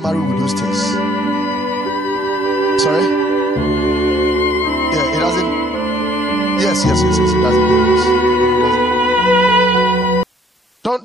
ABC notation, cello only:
X:1
M:3/4
L:1/8
Q:1/4=54
K:G
V:1 name="Cello"
B, A, B, D3- | D2 C B, A, G, | F, A, B,2 F,2 |]